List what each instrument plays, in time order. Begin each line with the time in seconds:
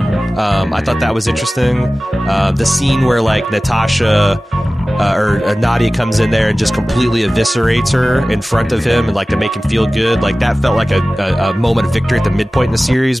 0.00 clean electric guitar F4 G#4 D#5
0.11 slap bass A#1, clean electric guitar F4 G#4 C#5
0.26 muted clean electric guitar stroke
0.37 muted clean electric guitar stroke
0.51 slap bass G#1, clean electric guitar F4 G#4 C#5
0.62 slap bass D#2, muted clean electric guitar stroke
0.76 slap bass D2, muted clean electric guitar stroke
0.88 slap bass D#2, clean electric guitar F#4 A#4 C#5
1.02 muted clean electric guitar stroke
1.11 muted clean electric guitar stroke
1.27 slap bass D#2, clean electric guitar F#4 A#4 C#5
1.37 clean electric guitar F#4 A#4 C#5
1.51 muted clean electric guitar stroke
1.62 slap bass C#2, muted clean electric guitar stroke
1.75 clean electric guitar F#4 A#4 D#5
1.87 muted clean electric guitar stroke
2.00 clean electric guitar F#4 A#4 C#5
2.11 slap bass A#1, clean electric guitar F#4 A#4 C#5
2.27 muted clean electric guitar stroke
2.38 slap bass C#2
2.52 muted clean electric guitar stroke
2.62 slap bass F1, clean electric guitar F#4 A#4 C#5
2.77 muted clean electric guitar stroke
2.88 slap bass F#1, clean electric guitar F4 A#4 C#5
3.13 muted clean electric guitar stroke
3.26 slap bass F#1, clean electric guitar F4 A#4 D#5
3.37 clean electric guitar F4 A#4 C#5
3.51 muted clean electric guitar stroke
3.62 slap bass F1, muted clean electric guitar stroke
3.77 clean electric guitar F4 A#4 C#5
3.88 slap bass F1, muted clean electric guitar stroke
4.02 clean electric guitar F4 A#4 D#5
4.12 slap bass G#1, clean electric guitar F4 A#4 C#5
4.27 muted clean electric guitar stroke
4.38 muted clean electric guitar stroke
4.52 slap bass F#1, clean electric guitar F4 A#4 C#5
4.62 slap bass D#1, muted clean electric guitar stroke
4.76 slap bass E1, muted clean electric guitar stroke
4.87 slap bass F1, clean electric guitar D#4 G#4 C5
5.01 muted clean electric guitar stroke
5.12 muted clean electric guitar stroke
5.27 slap bass F1, clean electric guitar D#4 G#4 C5
5.37 clean electric guitar D#4 G#4 C5
5.52 muted clean electric guitar stroke
5.63 slap bass A#1, muted clean electric guitar stroke
5.76 clean electric guitar D#4 G#4 D#5
5.88 muted clean electric guitar stroke
6.01 clean electric guitar D#4 G#4 C5
6.13 slap bass G#1, clean electric guitar D#4 G#4 C5
6.28 muted clean electric guitar stroke
6.39 slap bass F1
6.52 muted clean electric guitar stroke
6.63 slap bass A1, clean electric guitar D#4 G#4 C5
6.77 muted clean electric guitar stroke
6.87 slap bass A#1, clean electric guitar F4 G#4 C#5
7.13 muted clean electric guitar stroke
7.27 slap bass A#1, clean electric guitar F4 G#4 D#5
7.38 clean electric guitar F4 G#4 C#5
7.52 muted clean electric guitar stroke
7.63 slap bass G#1, muted clean electric guitar stroke
7.77 clean electric guitar F4 G#4 C#5
7.89 slap bass F1, muted clean electric guitar stroke
8.02 clean electric guitar F4 G#4 D#5
8.14 slap bass A#1, clean electric guitar F4 G#4 C#5
8.27 muted clean electric guitar stroke
8.39 muted clean electric guitar stroke
8.51 slap bass G#1, clean electric guitar F4 G#4 C#5
8.63 slap bass D#2, muted clean electric guitar stroke
8.78 slap bass D2, muted clean electric guitar stroke
8.89 slap bass D#2, clean electric guitar D#4 F#4 C#5
9.03 muted clean electric guitar stroke
9.14 muted clean electric guitar stroke
9.28 slap bass D#2, clean electric guitar D#4 F#4 C#5
9.39 clean electric guitar D#4 F#4 C#5
9.53 muted clean electric guitar stroke
9.64 slap bass C#2, muted clean electric guitar stroke
9.78 clean electric guitar D#4 F#4 D#5
9.90 muted clean electric guitar stroke
10.04 clean electric guitar D#4 F#4 C#5
10.15 slap bass A#1, clean electric guitar D#4 F#4 C#5
10.30 muted clean electric guitar stroke
10.40 slap bass C#2
10.55 muted clean electric guitar stroke
10.65 slap bass F1, clean electric guitar D#4 F#4 C#5
10.79 muted clean electric guitar stroke
10.89 slap bass F#1, clean electric guitar F4 A#4 C#5
11.15 muted clean electric guitar stroke
11.30 slap bass F#1, clean electric guitar F4 A#4 D#5
11.40 clean electric guitar F4 A#4 C#5
11.55 muted clean electric guitar stroke
11.65 slap bass F1, muted clean electric guitar stroke
11.77 clean electric guitar F4 A#4 C#5
11.91 slap bass F1, muted clean electric guitar stroke
12.04 clean electric guitar F4 A#4 D#5
12.14 slap bass G#1, clean electric guitar F4 A#4 C#5
12.28 muted clean electric guitar stroke
12.40 muted clean electric guitar stroke
12.53 slap bass F#1, clean electric guitar F4 A#4 C#5
12.64 slap bass D#1, muted clean electric guitar stroke
12.78 slap bass E1, muted clean electric guitar stroke
12.88 slap bass F1, clean electric guitar D#4 G#4 C5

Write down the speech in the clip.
Um, I thought that was interesting. Uh, the scene where like Natasha uh, or uh, Nadia comes in there and just completely eviscerates her in front of him and like to make him feel good. Like that felt like a, a, a moment of victory at the midpoint in the series.